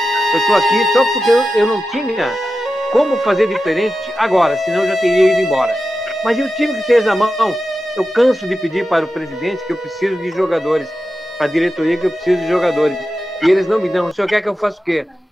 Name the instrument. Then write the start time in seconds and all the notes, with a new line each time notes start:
violin
Already playing: G#4 A#5
1.24 G#5
2.17 B4
2.66 C#5
3.65 D#5
4.16 E5
5.76 D#5
8.74 A#4
9.35 B4
10.34 C#5
10.58 E5
10.82 D#5
11.77 B4
12.01 D#5
12.23 G#4 E5
13.18 D#5
13.66 C#5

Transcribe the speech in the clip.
eu estou aqui só porque eu não tinha como fazer diferente agora, senão eu já teria ido embora. Mas e o time que tens na mão? Eu canso de pedir para o presidente que eu preciso de jogadores, para a diretoria que eu preciso de jogadores. E eles não me dão. O senhor quer que eu faça o quê?